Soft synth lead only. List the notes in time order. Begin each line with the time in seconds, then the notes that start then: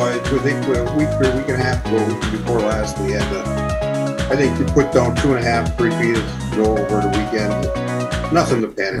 0.01 C#5
0.50 C#5
0.75 D#5
3.45 D#5
4.07 C#5
4.44 B4
4.69 E5
6.65 C#5
6.89 F#5
7.38 D#5
7.63 C#5
7.88 D#5
8.37 C#5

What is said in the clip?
I would think a week or week and a half ago, a week before last, we had. Uh, I think they put down two and a half, three feet of snow over the weekend. It's nothing to panic.